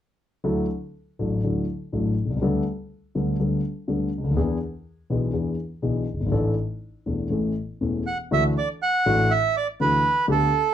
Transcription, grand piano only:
0.44 0.65 D2 medium
0.44 0.65 D3 medium
0.44 0.65 F#3 soft
0.44 0.65 D4 soft
0.44 0.65 E4 soft
0.44 0.65 A4 medium
1.19 1.40 A1 soft
1.19 1.39 A2 soft
1.19 1.39 F#3 soft
1.19 1.39 D4 soft
1.19 1.40 E4 soft
1.19 1.40 A4 soft
1.43 1.64 D2 soft
1.43 1.64 D3 soft
1.43 1.64 F#3 soft
1.43 1.64 D4 soft
1.43 1.64 E4 soft
1.43 1.64 A4 soft
1.92 2.13 A1 soft
1.92 2.13 A2 soft
1.92 2.13 F#3 soft
1.92 2.13 D4 soft
1.92 2.13 E4 soft
1.92 2.13 A4 soft
2.25 2.30 B1 soft
2.30 2.36 C2 soft
2.36 2.42 C#2 soft
2.42 2.62 D2 medium
2.42 2.62 D3 medium
2.42 2.62 G3 soft
2.42 2.62 B3 soft
2.42 2.62 D4 soft
2.42 2.62 A4 medium
3.15 3.35 D2 soft
3.15 3.35 D3 soft
3.15 3.35 G3 soft
3.15 3.35 B3 soft
3.15 3.35 D4 soft
3.15 3.35 A4 soft
3.39 3.60 D2 soft
3.39 3.60 D3 soft
3.39 3.60 G3 soft
3.39 3.60 B3 soft
3.39 3.60 D4 soft
3.39 3.60 A4 soft
3.88 4.08 D2 soft
3.88 4.08 D3 soft
3.88 4.08 G3 soft
3.88 4.08 B3 soft
3.88 4.08 D4 soft
3.88 4.08 A4 soft
4.18 4.24 C#2 soft
4.24 4.30 D2 soft
4.31 4.37 D#2 medium
4.36 4.57 E2 medium
4.36 4.57 E3 medium
4.36 4.57 B3 soft
4.36 4.57 D4 soft
4.36 4.57 G#4 medium
5.10 5.30 B1 soft
5.10 5.30 B2 soft
5.10 5.30 E3 soft
5.10 5.30 B3 soft
5.10 5.31 D4 soft
5.10 5.30 G#4 soft
5.33 5.54 E2 soft
5.33 5.54 E3 soft
5.33 5.54 B3 soft
5.33 5.54 D4 soft
5.33 5.54 G#4 soft
5.82 6.04 B1 soft
5.82 6.03 B2 soft
5.82 6.03 E3 soft
5.82 6.04 B3 soft
5.82 6.04 D4 soft
5.82 6.04 G#4 soft
6.13 6.20 F#1 soft
6.20 6.26 G1 soft
6.26 6.32 G#1 medium
6.32 6.53 A1 medium
6.32 6.53 A2 medium
6.32 6.53 E3 medium
6.32 6.53 A3 soft
6.32 6.53 D4 soft
6.32 6.53 A4 medium
7.06 7.27 E1 soft
7.06 7.27 E2 soft
7.06 7.27 E3 soft
7.06 7.27 A3 soft
7.06 7.27 D4 soft
7.06 7.27 A4 soft
7.30 7.52 A1 soft
7.30 7.52 A2 soft
7.30 7.51 E3 soft
7.30 7.52 A3 soft
7.30 7.52 C#4 soft
7.30 7.52 A4 soft
7.81 8.02 E1 soft
7.81 8.02 E2 soft
7.81 8.02 E3 soft
7.81 8.02 A3 soft
7.81 8.02 C#4 soft
7.81 8.02 A4 soft
8.31 8.52 D2 medium
8.31 8.52 D3 medium
8.31 8.52 E3 medium
8.31 8.52 A3 medium
8.31 8.52 D4 medium
8.31 8.52 F#4 medium
9.06 9.27 A1 medium
9.06 9.27 A2 medium
9.06 9.26 E3 medium
9.06 9.27 A3 medium
9.06 9.26 D4 soft
9.06 9.27 F#4 medium
9.80 10.01 D2 soft
9.80 10.00 D3 soft
9.80 10.00 E3 soft
9.80 10.00 A3 soft
9.80 10.00 D4 soft
9.80 10.00 F#4 soft
10.28 10.49 D2 medium
10.28 10.49 D3 medium
10.28 10.49 A3 medium
10.28 10.49 B3 medium
10.28 10.49 G4 medium

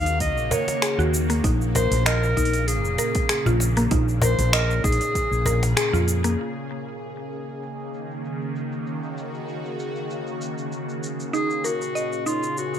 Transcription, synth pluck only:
0.51 0.61 A#4 medium
0.82 0.98 G#4 loud
0.99 1.12 F#4 medium
1.30 1.43 A#3 loud
1.44 1.60 D#4 medium
1.75 1.85 A#4 medium
2.06 2.35 D#5 medium
2.37 2.53 D#4 medium
2.99 3.08 A#4 medium
3.29 3.45 G#4 loud
3.46 3.60 F4 medium
3.77 3.90 A#3 loud
3.91 4.07 D#4 medium
4.22 4.32 A#4 medium
4.53 4.83 D#5 medium
4.84 5.00 D#4 medium
5.46 5.55 A#4 medium
5.77 5.93 G#4 loud
5.93 6.07 F4 medium
6.24 6.37 A#3 loud
11.33 11.49 D#4 medium
11.64 11.74 A#4 medium
11.95 12.25 D#5 medium
12.26 12.42 D#4 medium

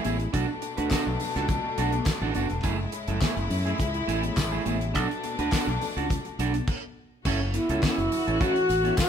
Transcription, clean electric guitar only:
0.05 0.17 A3 medium
0.05 0.17 E4 medium
0.05 0.17 G#4 medium
0.20 muted clean electric guitar stroke soft
0.33 0.49 D4 medium
0.33 0.48 F#4 medium
0.33 0.47 A4 medium
0.49 muted clean electric guitar stroke soft
0.62 muted clean electric guitar stroke soft
0.77 0.89 D4 medium
0.77 0.88 F#4 medium
0.77 0.88 B4 medium
0.92 1.07 D4 medium
0.92 1.06 F#4 medium
0.92 1.05 A4 medium
1.07 muted clean electric guitar stroke soft
1.20 muted clean electric guitar stroke soft
1.36 1.47 D4 soft
1.36 1.47 F#4 medium
1.36 1.46 A4 medium
1.64 muted clean electric guitar stroke soft
1.78 1.93 D4 medium
1.78 1.92 F#4 medium
1.78 1.92 A4 medium
1.93 muted clean electric guitar stroke soft
2.06 muted clean electric guitar stroke soft
2.22 2.34 D4 medium
2.22 2.35 F#4 medium
2.22 2.35 A4 loud
2.35 2.47 D4 medium
2.35 2.48 F#4 medium
2.35 2.48 A4 medium
2.50 muted clean electric guitar stroke soft
2.63 2.79 A3 medium
2.63 2.78 E4 medium
2.63 2.78 G#4 medium
2.79 muted clean electric guitar stroke medium
2.92 muted clean electric guitar stroke soft
3.08 3.19 A3 medium
3.08 3.19 E4 medium
3.08 3.19 A4 medium
3.22 3.37 A3 medium
3.22 3.36 E4 medium
3.22 3.36 G#4 medium
3.37 muted clean electric guitar stroke soft
3.50 muted clean electric guitar stroke soft
3.65 3.77 A3 medium
3.65 3.77 E4 medium
3.65 3.76 G#4 medium
3.94 muted clean electric guitar stroke soft
4.08 4.23 A3 medium
4.08 4.22 E4 medium
4.08 4.22 G#4 medium
4.23 muted clean electric guitar stroke soft
4.37 muted clean electric guitar stroke soft
4.52 4.64 A3 medium
4.52 4.65 E4 medium
4.52 4.65 G#4 medium
4.65 4.78 A3 medium
4.65 4.78 E4 medium
4.65 4.78 G#4 medium
4.94 5.10 D4 medium
4.94 5.10 F#4 medium
4.94 5.09 A4 loud
5.10 muted clean electric guitar stroke soft
5.24 muted clean electric guitar stroke soft
5.39 5.50 D4 medium
5.39 5.50 F#4 medium
5.39 5.49 B4 medium
5.53 5.68 D4 medium
5.53 5.68 F#4 medium
5.53 5.68 A4 medium
5.69 muted clean electric guitar stroke medium
5.83 muted clean electric guitar stroke soft
5.97 6.08 D4 medium
5.97 6.07 F#4 medium
5.97 6.07 A4 medium
6.26 muted clean electric guitar stroke soft
6.39 6.54 D4 medium
6.39 6.55 F#4 medium
6.39 6.54 A4 loud
6.55 muted clean electric guitar stroke soft
7.26 7.41 C#4 medium
7.26 7.41 E4 loud
7.26 7.40 A4 loud
7.42 muted clean electric guitar stroke soft
7.54 muted clean electric guitar stroke soft
7.70 7.81 C#4 medium
7.70 7.80 E4 medium
7.70 7.80 A4 medium
7.83 7.98 C#4 medium
7.83 7.98 E4 medium
7.83 7.97 A4 medium
7.98 muted clean electric guitar stroke soft
8.12 muted clean electric guitar stroke soft
8.27 8.38 C#4 medium
8.27 8.38 E4 medium
8.27 8.37 A4 medium
8.40 8.55 C#4 loud
8.40 8.55 E4 loud
8.40 8.54 A4 loud
8.55 muted clean electric guitar stroke soft
8.69 muted clean electric guitar stroke soft
8.84 8.95 C#4 medium
8.84 8.95 E4 medium
8.84 8.95 A4 medium
8.98 muted clean electric guitar stroke soft

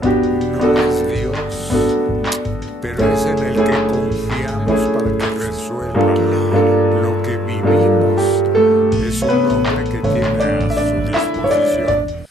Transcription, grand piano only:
0.02 0.39 B3 medium
0.02 0.40 D4 medium
0.02 0.40 F#4 medium
0.06 0.41 G4 medium
0.59 1.32 B3 medium
0.59 1.32 D4 medium
0.59 1.33 F#4 medium
0.63 1.34 A4 medium
1.70 2.54 B3 medium
1.70 2.55 D4 medium
1.70 2.55 F#4 medium
1.74 2.56 A4 medium
2.98 3.35 A3 medium
2.98 3.36 C#4 medium
2.98 3.36 E4 medium
3.02 3.37 G#4 loud
3.55 4.28 A3 medium
3.55 4.29 C#4 medium
3.55 4.29 E4 medium
3.60 4.30 G#4 medium
4.66 5.50 A3 medium
4.66 5.51 C#4 medium
4.66 5.52 E4 medium
4.71 5.53 G#4 medium
5.95 6.31 G2 medium
5.95 6.32 A#3 medium
5.95 6.32 D4 medium
5.95 6.33 F4 medium
5.99 6.34 A4 medium
6.52 7.24 G2 medium
6.52 7.25 A#3 medium
6.52 7.25 D4 medium
6.52 7.26 F4 medium
6.56 7.26 A4 loud
7.63 8.47 G2 medium
7.63 8.47 A#3 medium
7.63 8.48 D4 medium
7.63 8.48 F4 medium
7.67 8.49 A4 medium
8.18 8.28 G3 medium
8.18 8.26 G4 medium
8.55 9.20 A3 medium
8.55 9.19 A4 loud
9.22 9.29 C#5 medium
9.29 10.37 B3 medium
9.29 10.43 B4 medium
10.03 11.10 D3 medium
10.03 11.11 A3 medium
10.03 11.11 C#5 medium
10.40 10.48 D4 medium
10.40 10.47 D5 loud
10.70 10.77 E5 medium
10.77 11.13 D4 medium
10.77 11.15 D5 loud
11.14 11.44 E4 medium
11.14 11.46 E5 loud
11.44 11.51 C#5 medium
11.51 11.87 D4 medium
11.51 11.86 D5 loud
11.88 11.98 D4 medium
11.88 11.96 D5 loud

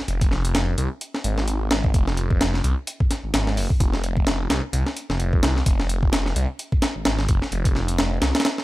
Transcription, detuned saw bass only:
0.08 0.75 F1 loud
0.78 0.88 C2 loud
1.24 1.91 G#1 loud
1.94 2.61 F1 loud
2.64 2.74 C2 loud
3.23 3.32 G#1 soft
3.34 3.58 G#1 medium
3.57 3.67 F1 loud
3.80 4.47 F1 loud
4.50 4.60 C2 loud
4.73 4.84 C2 loud
5.10 5.40 F1 medium
5.43 5.62 C2 loud
5.66 6.33 F1 loud
6.36 6.46 C2 loud
6.96 7.04 G#1 soft
7.05 7.30 G#1 medium
7.29 7.39 F1 loud
7.52 8.19 F1 loud
8.22 8.32 C2 loud

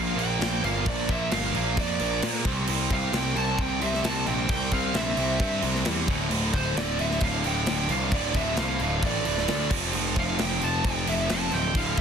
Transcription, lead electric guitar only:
0.00 0.19 F5 loud
0.19 0.60 G5 loud
0.65 0.87 F5 medium
0.88 1.10 D5 loud
1.11 1.32 E5 loud
1.32 1.79 F5 loud
1.79 2.42 D5 medium
2.93 3.15 F5 loud
3.16 3.37 G5 loud
3.37 3.60 A5 loud
3.61 3.83 G5 loud
3.82 4.03 E5 medium
4.06 4.26 A5 loud
4.27 4.48 G5 medium
4.50 4.73 G5 loud
4.73 4.94 F5 loud
4.96 5.59 E5 medium
6.54 6.75 C5 loud
6.76 7.00 D5 medium
7.00 7.21 E5 medium
7.23 7.43 F5 loud
7.45 7.91 G5 loud
7.91 8.12 F5 loud
8.13 8.34 D5 loud
8.36 8.57 E5 loud
8.59 9.00 F5 loud
9.05 9.68 D5 medium
10.19 10.41 F5 loud
10.41 10.61 G5 loud
10.64 10.85 A5 loud
10.85 11.06 G5 loud
11.08 11.31 E5 loud
11.32 11.52 A5 loud
11.54 11.76 G5 loud
11.77 11.97 F5 medium

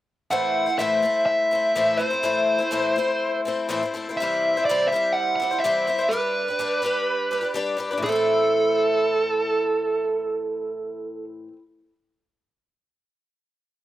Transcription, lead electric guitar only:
0.31 0.76 F#5 loud
0.79 1.24 E5 loud
1.26 2.02 E5 medium
1.97 3.40 C5 medium
4.17 4.63 E5 medium
4.65 4.87 D5 medium
4.88 5.14 E5 medium
5.13 5.35 F#5 loud
5.36 5.60 F#5 medium
5.59 6.11 E5 medium
6.09 7.50 B4 medium
8.04 11.24 A4 medium

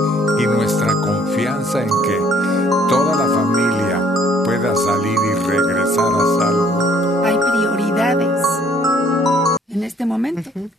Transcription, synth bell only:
0.28 0.85 F6 medium
0.89 1.66 D#6 medium
1.91 2.29 C#6 medium
2.31 2.70 F6 medium
2.72 2.91 C6 medium
2.92 3.12 C#6 medium
3.13 3.33 D#6 medium
3.54 4.12 F6 medium
4.16 4.73 D#6 medium
4.76 4.96 C#6 medium
5.17 5.55 C#6 medium
5.58 5.96 F6 medium
5.98 6.18 C6 medium
6.20 6.39 C#6 medium
6.40 6.59 D#6 medium
6.80 7.38 F6 medium
7.42 8.19 F6 medium
8.44 8.82 C#6 medium
8.84 9.23 E6 medium
9.26 9.45 B5 medium
9.46 9.57 C#6 medium

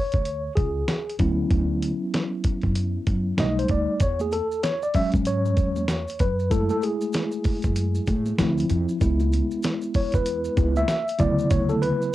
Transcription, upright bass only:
0.14 0.47 D2 medium
0.57 0.81 C#2 medium
1.20 1.43 D2 loud
1.51 1.89 D2 loud
2.64 2.96 F#2 medium
3.07 3.31 F#2 medium
3.38 3.62 B1 loud
3.69 3.84 D2 medium
4.01 4.39 E2 loud
5.14 5.57 G#2 medium
5.57 6.04 E2 loud
6.20 6.67 F#2 medium
7.65 7.97 F#2 medium
8.08 8.31 A2 loud
8.39 8.62 D2 loud
8.70 8.84 F2 loud
9.01 9.39 C#2 loud
10.14 10.46 E2 medium
10.57 10.81 C#2 loud
11.20 11.43 D2 loud
11.51 11.89 D2 loud

